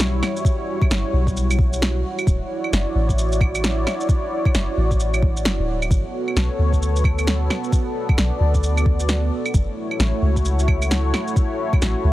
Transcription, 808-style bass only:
Already playing: B1
0.90 G1
1.13 B1
2.27 D1
2.72 F#1
2.95 A1
4.54 F#1
4.77 A1
5.45 F#1
5.59 D1
5.90 G1
6.36 B1
6.59 D2
8.18 B1
8.40 D2
9.54 F#1
9.99 A1
10.22 C#2
11.82 A1
12.04 C#2

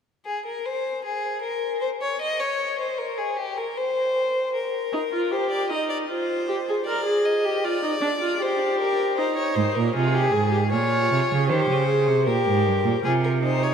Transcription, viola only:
4.93 D#4
5.12 F4
5.31 G4
5.70 D#4
6.09 F4
6.48 G4
6.69 G#4
6.87 A#4
7.05 G#4
7.45 G4
7.64 F4
7.83 D#4
8.01 D4
8.22 F4
8.41 G4
9.17 D#4
9.95 F4
10.14 G4
10.32 G#4
10.51 G4
10.71 F4
11.48 G4
11.87 G#4
12.27 G4
13.05 F4
13.42 D#4

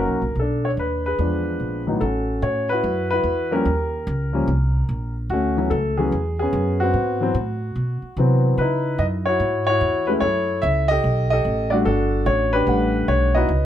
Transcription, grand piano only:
Already playing: F#3 A#3 C#4 D#4 F#4 A#4
0.39 D4 A4
0.65 C#5
0.79 B4
1.06 G#4 B4
1.19 F3 G#3 B3 D4
1.86 A2 E3 F#3 B3 D#4
2.00 C#4 F#4 A4
2.43 C#5
2.69 E4 F#4 B4
3.10 E4 F#4 B4
3.51 F3 G3 A#3 C#4 G4 A#4
4.33 F3 G3 A#3 C#4
5.30 A3 C#4 F#4
5.57 E3 F#3 B3 C#4
5.70 A4
5.97 E3 F#3 B3 C#4 G#4
6.39 B3 C#4 G#4
6.80 B3 C4 F#4
7.21 E3 F#3 B3 C4
8.18 E3 F#3 B3 C4
8.58 D#4 E4 B4
8.99 D#5
9.26 E4 F#4 C#5
9.67 E4 F#4 C#5
10.07 G#3 A3 C#4 E4 B4
10.20 E4 A4 C#5
10.62 E5
10.88 G4 A4 D#5
11.30 G4 A4 D#5
11.70 G3 A3 D4 F#4 D5
11.85 D4 F#4 A4
12.26 C#5
12.53 D4 G4 B4
12.67 G3 A3 D4 F#5
13.08 C#5
13.35 B3 D#4 E4 F#4 B4 D#5

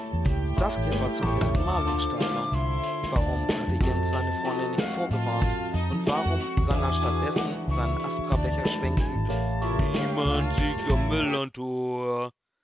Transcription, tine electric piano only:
Already playing: A3 E4 G4 C#5 A5
0.56 A3 E4 G4 C#5 A5
1.21 A3 E4 G4 C#5 A5
1.54 D3 D4 F4 C5 E5
1.86 D3 D4 F4 C5 F5
3.81 F3 C4 F#4 A4 D#5
4.45 F3 C4 F#4 A4 D#5
6.70 E3 D4 F#4 G#4 E5
7.02 E3 D4 F#4 G#4 E5
9.29 A3 G4 A#4 C#5 F5
9.61 A3 F4 G4 A#4 C#5

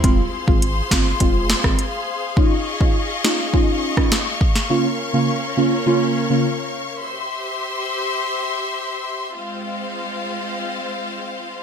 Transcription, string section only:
0.04 G#4 C5 F5 C6
2.37 D#5 C#6
4.70 C#4 A#4 C#5
7.03 G4 C5 E5 C6
9.36 G#3 C4 F4 C5 F5

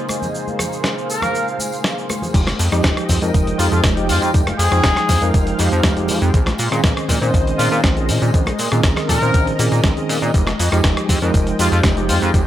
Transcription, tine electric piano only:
Already playing: C#3 G#3 A#3 C4 D#4
2.34 F3 G#3 D#4 G4
2.71 F3 G#3 D#4 G4
3.22 F3 G#3 D#4 A#4
3.58 F3 G#3 D#4 G4
3.96 F3 G#3 D#4 G4
4.33 F3 G#3 D#4 G4
4.71 F3 G#3 D#4 G5
5.21 F3 G#3 D#4 A#4
5.58 F3 G#3 D#4 G4
5.96 F3 G#3 D#4 G4
6.33 D#3 C4 C#4 G#4
6.71 D#3 C4 C#4 G#4
7.21 D#3 C4 C#4 C5
7.58 D#3 C4 C#4 G#4
7.96 D#3 C4 C#4 G#4
8.33 D#3 C4 C#4 G#4
8.71 D#3 C4 C#4 G#4
9.21 D#3 C4 C#4 C5
9.59 D#3 C4 C#4 G#4
9.96 D#3 C4 C#4 G#4
10.34 F3 G#3 D#4 G4
10.72 F3 G#3 D#4 G4
11.22 F3 G#3 D#4 A#4
11.59 F3 G#3 D#4 G4
11.97 F3 G#3 D#4 G4
12.34 F3 G#3 D#4 G4

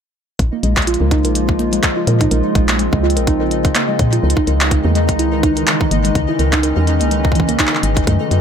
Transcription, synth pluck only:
0.53 A#3
0.63 G#3
0.87 F4
1.01 A#4
1.11 D#4
1.25 A#4
1.59 A#3
1.73 G#3
1.97 F4
2.07 A#4
2.21 D#4
2.31 A#4
2.69 A#3
2.79 G#3
3.03 F4
3.17 A#4
3.27 D#4
3.41 A#4
3.75 A#3
3.89 G#3
4.13 F4
4.23 A#4
4.37 D#4
4.47 A#4
4.85 A#3
4.95 G#3
5.19 E4
5.33 A#4
5.43 D#4
5.57 A#4
5.91 A#3
6.05 G#3
6.29 E4
6.39 A#4
6.53 D#4
6.63 A#4
7.01 A#3
7.11 G#3
7.35 E3
7.49 A#3
7.59 D#4
7.73 A#4
8.07 A3
8.21 A4

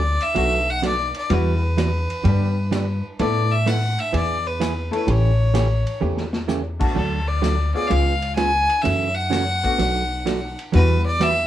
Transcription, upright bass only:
Already playing: D2
0.36 B1
1.30 E2
2.25 G2
3.20 A2
4.13 E2
5.08 A1
6.02 E2
6.96 D2
7.91 C#2
8.85 F#2
9.79 B1
10.74 E2

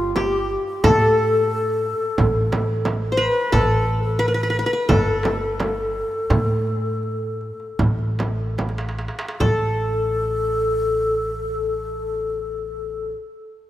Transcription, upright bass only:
Already playing: G1
0.84 A2
2.19 A1
3.53 A1
4.90 G1
6.30 A2
7.79 A1
9.40 A1

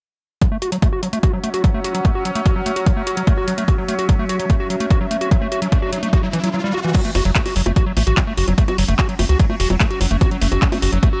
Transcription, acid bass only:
0.42 F#3
0.52 A3
0.62 F#4
0.72 F#3
0.82 A3
0.93 F#4
1.03 F#3
1.13 A3
1.23 F#4
1.33 F#3
1.44 A3
1.54 F#4
1.64 F#3
1.74 A3
1.84 F#4
1.95 F#3
2.05 A3
2.15 F#4
2.25 F#3
2.35 A3
2.46 F#4
2.56 F#3
2.66 A3
2.76 F#4
2.86 F#3
2.97 A3
3.07 F#4
3.17 F#3
3.27 A3
3.37 F#4
3.48 F#3
3.58 A3
3.68 F#4
3.78 F#3
3.88 A3
3.99 F#4
4.09 F#3
4.19 A3
4.29 F#4
4.39 F#3
4.50 A3
4.60 F#4
4.70 F#3
4.80 A3
4.91 F#4
5.01 F#3
5.11 A3
5.21 F#4
5.31 F#3
5.42 A3
5.52 F#4
5.62 F#3
5.72 A3
5.82 F#4
5.93 F#3
6.03 A3
6.13 F#4
6.23 F#3
6.33 E3
6.44 F#3
6.54 F#3
6.64 G3
6.74 F#4
6.84 E3
6.95 F#3
7.05 A3
7.15 F#4
7.25 F#3
7.35 A3
7.46 F#4
7.56 F#3
7.66 A3
7.76 F#4
7.86 F#3
7.97 A3
8.07 F#4
8.17 F#3
8.27 A3
8.37 F#4
8.48 F#3
8.58 A3
8.68 F#4
8.78 F#3
8.88 A3
8.99 F#4
9.09 F#3
9.19 A3
9.29 F#4
9.39 F#3
9.50 A3
9.60 F#4
9.70 F#3
9.80 A3
9.90 F#4
10.01 F#3
10.11 A3
10.21 F#4
10.31 F#3
10.42 A3
10.52 F#4
10.62 F#3
10.72 A3
10.82 F#4
10.93 F#3
11.03 A3
11.13 F#4

